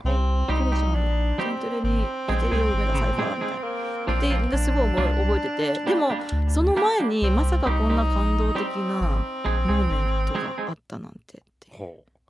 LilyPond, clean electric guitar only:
\new Staff \with { instrumentName = "Clean electric guitar" } { \time 4/4 \key c \minor \tempo 4 = 67 r8 <g c' ees' g'>16 <g c' ees' g'>16 r8 <g c' ees' g'>16 r8. <aes c' ees' aes'>16 <aes c' ees' aes'>16 r8 <aes c' ees' aes'>16 <aes c' ees' aes'>16 | r8 <f bes d' f'>16 <f bes d' f'>16 r8 <f bes d' f'>16 r8. <g bes d' g'>16 <g bes d' g'>16 r8 <g bes d' g'>16 <g bes d' g'>16 | r8 <g c' ees' g'>16 <g c' ees' g'>16 r8 <g c' ees' g'>16 r8. <aes c' ees' aes'>16 <aes c' ees' aes'>16 r8 <aes c' ees' aes'>16 <aes c' ees' aes'>16 | }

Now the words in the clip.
ほクロちゃん天テレに出てるよ梅田サイファーみたいな、でですごい覚え覚えてて。でもその前にまさかこんな感動的なモーメントがあったなんてっていう。